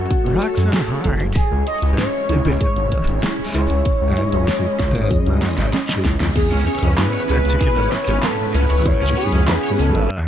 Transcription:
0.00 1.32 A3 medium
0.00 1.05 F#4 medium
0.00 1.32 F#4 medium
0.00 1.33 A4 medium
0.00 1.32 C#5 medium
0.11 0.33 C#4 medium
0.11 kick loud
0.11 closed hi-hat medium
0.26 0.38 F#1 medium
0.26 closed hi-hat soft
0.42 0.72 F#4 medium
0.42 closed hi-hat medium
0.57 0.69 F#2 medium
0.57 closed hi-hat soft
0.73 0.87 G#4 medium
0.73 snare loud
0.73 closed hi-hat medium
1.04 1.16 F#1 medium
1.04 1.18 A4 medium
1.04 kick medium
1.04 closed hi-hat medium
1.20 1.32 F#1 medium
1.20 closed hi-hat soft
1.35 6.32 G#3 medium
1.35 6.32 C#4 medium
1.35 6.32 E4 medium
1.35 1.58 G#4 medium
1.35 1.65 G#4 loud
1.35 3.83 C#5 medium
1.35 kick loud
1.35 closed hi-hat medium
1.51 1.63 C#2 medium
1.67 1.96 D#5 loud
1.67 1.97 C6 medium
1.67 closed hi-hat medium
1.82 1.94 C#2 medium
1.82 closed hi-hat soft
1.98 2.21 C#4 medium
1.98 2.57 C#5 loud
1.98 snare loud
1.98 closed hi-hat medium
2.29 2.41 C#2 medium
2.29 2.52 E4 medium
2.29 closed hi-hat medium
2.45 2.57 C#2 medium
2.45 closed hi-hat soft
2.60 2.74 G#4 medium
2.60 3.19 C#5 loud
2.60 kick loud
2.60 closed hi-hat medium
2.76 2.88 G#1 medium
2.76 closed hi-hat soft
2.92 3.05 C#5 medium
2.92 kick medium
2.92 closed hi-hat medium
3.07 3.19 G#1 medium
3.07 closed hi-hat soft
3.23 3.37 G#4 medium
3.23 snare loud
3.23 closed hi-hat medium
3.54 3.66 C#2 medium
3.54 3.68 E4 medium
3.54 6.00 C#5 loud
3.54 closed hi-hat medium
3.70 3.82 C#2 medium
3.70 closed hi-hat soft
3.85 4.08 C#4 medium
3.85 6.33 D#5 medium
3.85 kick loud
3.85 closed hi-hat medium
4.01 4.13 C#2 medium
4.17 4.47 E4 medium
4.17 closed hi-hat medium
4.32 4.44 C#2 medium
4.32 closed hi-hat medium
4.48 4.62 G#4 medium
4.48 snare loud
4.48 closed hi-hat medium
4.79 4.91 C#2 medium
4.79 4.93 C#5 medium
4.79 kick loud
4.79 snare medium
4.79 closed hi-hat medium
4.95 5.07 G#1 medium
4.95 closed hi-hat medium
5.11 5.33 G#4 medium
5.11 kick loud
5.11 closed hi-hat medium
5.26 5.38 C#2 medium
5.26 closed hi-hat soft
5.42 5.72 C6 medium
5.42 snare medium
5.42 closed hi-hat medium
5.58 5.69 G#1 medium
5.58 snare medium
5.58 closed hi-hat medium
5.73 5.96 C#4 medium
5.73 snare medium
5.73 closed hi-hat medium
5.89 snare medium
6.04 6.16 C#2 medium
6.04 6.27 E4 medium
6.04 kick medium
6.04 snare medium
6.04 closed hi-hat medium
6.20 6.32 C#2 medium
6.20 snare medium
6.20 closed hi-hat medium
6.35 10.11 B3 medium
6.35 6.59 B3 medium
6.35 10.11 C#4 medium
6.35 10.11 E4 medium
6.35 6.65 G#4 loud
6.35 10.11 B4 medium
6.35 kick loud
6.35 closed hi-hat medium
6.35 crash loud
6.51 6.63 C#2 medium
6.51 6.63 C#4 medium
6.67 6.97 C#4 medium
6.67 6.96 G#4 medium
6.67 6.79 C#5 medium
6.67 open hi-hat medium
6.82 6.94 C#2 medium
6.82 6.90 C#4 medium
6.82 closed hi-hat medium
6.98 7.12 E4 medium
6.98 7.27 B4 loud
6.98 snare loud
6.98 clap loud
6.98 closed hi-hat medium
7.14 7.18 C#5 loud
7.29 7.41 C#2 loud
7.29 7.37 C#4 loud
7.29 7.43 G#4 medium
7.29 7.94 B4 loud
7.29 open hi-hat medium
7.45 7.57 C#2 medium
7.45 closed hi-hat medium
7.60 7.83 E4 medium
7.60 7.68 G#4 medium
7.60 kick loud
7.60 closed hi-hat medium
7.76 7.88 G#1 medium
7.76 7.88 C#4 medium
7.76 closed hi-hat soft
7.92 8.25 C#5 loud
7.92 8.22 E5 medium
7.92 snare medium
7.92 open hi-hat medium
8.07 8.19 G#1 medium
8.07 8.15 C#4 medium
8.07 closed hi-hat medium
8.23 8.46 B3 medium
8.23 8.31 C#4 medium
8.23 8.56 A4 loud
8.23 snare loud
8.23 clap loud
8.23 closed hi-hat medium
8.54 8.66 C#2 loud
8.54 8.62 C#4 loud
8.54 8.77 C#4 medium
8.54 8.87 B4 loud
8.54 open hi-hat medium
8.70 8.82 C#2 medium
8.70 8.78 C#5 loud
8.70 closed hi-hat medium
8.86 8.99 E4 medium
8.86 9.17 C#5 loud
8.86 kick loud
8.86 closed hi-hat medium
9.01 9.13 C#2 medium
9.01 9.13 C#4 medium
9.17 9.31 G#4 medium
9.17 9.81 G#4 loud
9.17 9.29 C#5 medium
9.17 open hi-hat medium
9.32 9.44 C#2 medium
9.32 9.40 C#4 medium
9.32 closed hi-hat medium
9.48 9.62 E4 medium
9.48 snare loud
9.48 clap loud
9.48 closed hi-hat medium
9.64 9.68 C#5 medium
9.79 9.91 C#2 medium
9.79 9.87 C#4 loud
9.79 9.93 C#4 medium
9.79 10.10 A4 loud
9.79 open hi-hat medium
9.95 10.07 G#1 medium
9.95 closed hi-hat medium

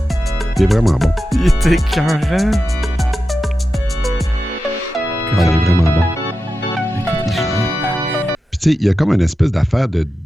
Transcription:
0.10 0.53 E1 loud
0.10 0.53 G#3 medium
0.10 0.53 B3 medium
0.10 0.53 E4 loud
0.10 0.36 E5 loud
0.10 kick loud
0.10 shaker medium
0.26 shaker medium
0.41 cross-stick loud
0.41 shaker medium
0.56 0.84 E1 medium
0.56 0.69 G#3 medium
0.56 0.69 B3 medium
0.56 0.69 E4 medium
0.56 0.69 F#5 medium
0.56 kick medium
0.56 shaker medium
0.71 cross-stick medium
0.71 shaker medium
0.87 shaker soft
1.01 1.16 E1 medium
1.01 1.15 E5 medium
1.01 cross-stick medium
1.01 shaker medium
1.17 1.30 G#5 medium
1.17 cross-stick medium
1.17 shaker medium
1.31 1.88 F#1 loud
1.31 2.15 A3 medium
1.31 2.16 C#4 medium
1.31 2.16 F#4 loud
1.31 kick medium
1.31 shaker medium
1.48 shaker medium
1.62 shaker medium
1.78 kick loud
1.78 shaker medium
1.92 2.06 F#5 medium
1.92 cross-stick medium
1.92 shaker medium
2.09 shaker medium
2.22 2.50 A1 loud
2.22 2.36 A3 medium
2.22 2.36 C#4 medium
2.22 2.37 F#4 medium
2.22 2.36 E5 medium
2.22 kick loud
2.22 shaker soft
2.39 shaker medium
2.52 3.40 B1 loud
2.52 2.95 B3 medium
2.52 2.95 D4 medium
2.52 2.95 F#4 loud
2.52 2.67 E5 medium
2.52 kick loud
2.52 shaker medium
2.69 shaker medium
2.83 cross-stick loud
2.83 shaker medium
2.99 3.11 B3 medium
2.99 3.12 D4 medium
2.99 3.12 F#4 medium
2.99 3.11 F#5 medium
2.99 kick medium
2.99 shaker medium
3.13 cross-stick medium
3.13 shaker medium
3.29 3.42 D5 medium
3.29 shaker soft
3.43 3.71 B1 medium
3.43 3.57 D5 medium
3.43 cross-stick medium
3.43 shaker medium
3.60 shaker medium
3.74 4.16 F#1 loud
3.74 4.58 A3 medium
3.74 4.58 C#4 medium
3.74 4.58 F#4 loud
3.74 3.88 C#5 medium
3.74 kick loud
3.74 reverse cymbal medium
3.74 shaker medium
3.90 shaker medium
4.04 4.18 B4 medium
4.04 shaker medium
4.21 4.33 G#1 medium
4.21 kick loud
4.21 shaker medium
4.64 4.79 A3 medium
4.64 4.79 C#4 medium
4.64 4.79 F#4 medium
4.64 4.79 C#5 medium
4.95 6.15 G#2 medium
4.95 6.15 B2 medium
4.95 6.15 E3 medium
4.95 5.79 B3 loud
4.95 6.15 B3 medium
4.95 5.79 E4 medium
4.95 6.15 E4 medium
4.95 5.79 G#4 loud
4.95 5.21 E5 loud
5.41 5.54 F#5 medium
5.86 6.14 B3 medium
5.86 6.14 E4 medium
5.86 6.14 G#4 medium
5.86 6.00 E5 medium
6.02 6.14 G#5 medium
6.16 7.37 A2 medium
6.16 7.37 C#3 medium
6.16 8.35 F#3 medium
6.16 6.30 C#4 loud
6.16 7.37 C#4 medium
6.16 6.30 F#4 medium
6.16 8.35 F#4 medium
6.16 6.31 A4 loud
6.62 6.75 C#4 medium
6.62 6.75 F#4 medium
6.62 6.75 A4 medium
6.77 6.91 F#5 medium
7.07 7.21 C#4 medium
7.07 7.21 F#4 medium
7.07 7.22 A4 medium
7.07 7.21 E5 medium
7.37 8.35 B2 medium
7.37 8.35 D3 medium
7.37 8.22 D4 loud
7.37 8.35 D4 medium
7.37 8.22 F#4 medium
7.37 8.22 B4 loud
7.37 7.51 E5 loud
7.84 7.96 F#5 medium
8.14 8.26 D5 medium
8.28 8.35 D4 medium
8.28 8.35 F#4 medium
8.28 8.35 B4 medium
8.28 8.35 D5 medium

